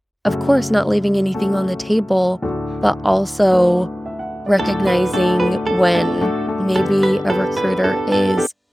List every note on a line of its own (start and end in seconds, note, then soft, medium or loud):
0.26 2.39 F#2 medium
0.26 2.39 C#3 soft
0.26 1.16 A3 medium
0.26 1.16 C#4 medium
0.26 1.16 F#4 medium
0.26 1.16 A4 medium
1.34 2.24 A3 medium
1.34 2.24 C#4 medium
1.34 2.24 F#4 medium
1.34 2.24 A4 medium
2.42 4.56 D2 medium
2.42 4.56 A2 medium
2.42 3.32 A3 medium
2.42 3.32 D4 medium
2.42 3.33 F#4 medium
2.42 3.33 A4 medium
3.51 4.41 A3 medium
3.51 4.41 D4 medium
3.51 4.41 F#4 medium
3.51 4.41 B4 medium
4.06 4.19 E5 soft
4.19 4.45 F#5 medium
4.46 4.72 D5 medium
4.59 6.72 D2 medium
4.59 6.72 A2 medium
4.59 4.82 A3 medium
4.59 4.82 D4 medium
4.59 4.82 F#4 medium
4.59 4.86 A4 medium
4.59 4.82 A4 medium
4.86 5.09 A3 medium
4.86 5.09 D4 medium
4.86 5.09 F#4 medium
4.86 5.09 B4 medium
4.86 5.13 B4 medium
5.13 5.36 A3 medium
5.13 5.36 D4 medium
5.13 5.36 F#4 medium
5.13 5.39 A4 medium
5.13 5.36 A4 medium
5.40 5.63 A3 medium
5.40 5.63 D4 medium
5.40 5.64 F#4 medium
5.40 5.64 A4 medium
5.40 5.47 B4 medium
5.67 5.91 A3 medium
5.67 5.90 D4 medium
5.67 5.91 F#4 medium
5.67 5.94 A4 medium
5.67 5.91 A4 medium
5.95 6.17 A3 medium
5.95 6.17 D4 medium
5.95 6.17 F#4 medium
5.95 6.45 A4 medium
5.95 6.17 A4 medium
6.21 6.44 A3 medium
6.21 6.44 D4 medium
6.21 6.44 F#4 medium
6.21 6.44 A4 medium
6.48 6.71 A3 medium
6.48 6.71 D4 medium
6.48 6.71 F#4 medium
6.48 6.71 A4 medium
6.76 8.47 G2 medium
6.76 8.47 D3 medium
6.76 6.98 B3 medium
6.76 6.98 D4 medium
6.76 6.99 G4 medium
6.76 6.83 A4 medium
6.76 6.99 A4 loud
7.03 7.25 B3 medium
7.03 7.25 D4 medium
7.03 7.26 G4 medium
7.03 7.25 A4 medium
7.03 7.10 B4 medium
7.30 7.52 B3 medium
7.30 7.52 D4 medium
7.30 7.52 G4 medium
7.30 7.55 A4 medium
7.30 7.52 B4 medium
7.57 7.79 B3 medium
7.57 7.79 D4 medium
7.57 7.79 G4 medium
7.57 7.79 A4 medium
7.57 7.84 B4 medium
7.84 8.06 B3 medium
7.84 8.06 D4 medium
7.84 8.07 G4 medium
7.84 8.11 A4 medium
7.84 8.07 A4 medium
8.11 8.33 B3 medium
8.11 8.33 D4 medium
8.11 8.33 G4 medium
8.11 8.33 A4 medium
8.11 8.47 A4 medium
8.37 8.47 B3 medium
8.37 8.47 D4 medium
8.37 8.47 G4 medium
8.37 8.47 A4 medium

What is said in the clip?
of course, not leaving anything on the table, but also recognizing when maybe a recruiter is